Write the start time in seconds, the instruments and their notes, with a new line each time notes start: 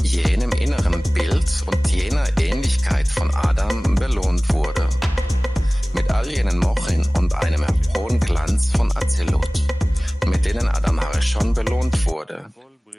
0.00 log drum bass B1
0.13 shaker
0.25 kick, shaker
0.40 shaker
0.51 log drum bass C2, cross-stick, shaker
0.66 shaker
0.78 log drum bass D2, kick, shaker
0.93 cross-stick, shaker
1.05 log drum bass C#2, shaker
1.20 cross-stick, shaker
1.31 log drum bass C#2, kick, shaker
1.46 shaker
1.58 shaker
1.72 log drum bass C#2, cross-stick, shaker
1.84 kick, shaker
1.99 shaker
2.10 log drum bass G#1, shaker
2.25 shaker
2.37 kick, shaker
2.52 cross-stick, shaker
2.64 log drum bass B1, shaker
2.79 shaker
2.91 kick, shaker
3.05 shaker
3.17 log drum bass C#2, cross-stick, shaker
3.32 shaker
3.43 log drum bass B1, kick, shaker
3.58 shaker
3.70 cross-stick, shaker
3.84 log drum bass B1, kick, shaker
3.97 kick, shaker
4.11 shaker
4.23 log drum bass A1, shaker
4.38 shaker
4.50 kick, shaker
4.64 cross-stick, shaker
4.76 log drum bass B1, cross-stick, shaker
4.91 shaker
5.03 log drum bass C#2, kick, clap, shaker
5.18 cross-stick, shaker
5.30 log drum bass B1, shaker
5.44 cross-stick, shaker
5.56 log drum bass F#1, kick, shaker
5.71 shaker
5.83 shaker
5.97 log drum bass F#1, cross-stick, shaker
6.09 kick, shaker
6.24 shaker
6.35 log drum bass A1, shaker
6.50 shaker
6.62 kick, shaker
6.77 cross-stick, shaker
6.88 log drum bass C#2, shaker
7.03 shaker
7.16 kick, shaker
7.30 shaker
7.42 log drum bass D2, cross-stick, shaker
7.57 shaker
7.68 log drum bass D2, kick, shaker
7.83 shaker
7.95 cross-stick, shaker
8.09 log drum bass D2, shaker
8.22 kick, shaker
8.36 shaker
8.48 log drum bass B1, shaker
8.63 shaker
8.74 kick, shaker
8.90 shaker
9.01 log drum bass C2, cross-stick, shaker
9.16 shaker
9.28 log drum bass D2, kick, shaker
9.43 cross-stick, shaker
9.54 log drum bass C#2, shaker
9.69 cross-stick, shaker
9.81 log drum bass C#2, kick, shaker
9.96 shaker
10.08 shaker
10.22 log drum bass C#2, cross-stick, shaker
10.34 kick, shaker
10.49 shaker
10.60 log drum bass G#1, shaker
10.75 shaker
10.87 kick, shaker
11.02 cross-stick, shaker
11.13 log drum bass B1, shaker
11.28 shaker
11.40 kick, shaker
11.55 shaker
11.67 log drum bass C#2, cross-stick, shaker
11.82 shaker
11.93 log drum bass B1, kick, shaker
12.08 shaker